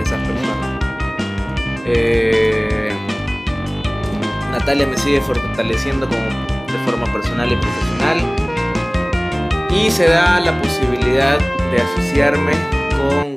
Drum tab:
CC |x-----------------------------|------------------------------|------------------------------|------------------------------|
HH |x--x--x--x--x--x--x--x--x--x--|x--x--x--x--x--x--x--x--x--x--|x--x--x--x--x--x--x--x--x--x--|x--x--x--x--x--x--x--x--------|
SD |------o-----------o-----------|------o-----------o-----o-----|------o-----------o-----------|---o--o--------o--o-----o-----|
T2 |------------------------------|------------------------------|------------------------------|--------------------------o---|
FT |------------------------------|------------------------------|------------------------------|----------------------------o-|
BD |o--o--------o--o-----o--o-----|o--o--------o--------o--o-----|o--o--------o--o-----o--o-----|o--o--------o--------o--o-----|

CC |x-----------------------------|------------------------------|------------------------------|
HH |---x--x--x--x--x--x--x--x--x--|x--x--x--x--x--x--x--x--x--x--|x--x--x--x--x--x--x--x--x--x--|
SD |------o--o--o--o--o--o--------|------o--o--o-----o-----o-----|------o-----------o-----o-----|
T2 |------------------------------|------------------------------|------------------------------|
FT |------------------------------|------------------------------|------------------------------|
BD |o--o-----o--o--------o--o-----|o--o-----o--o--------o--o-----|o--o-----o--o--------o--o-----|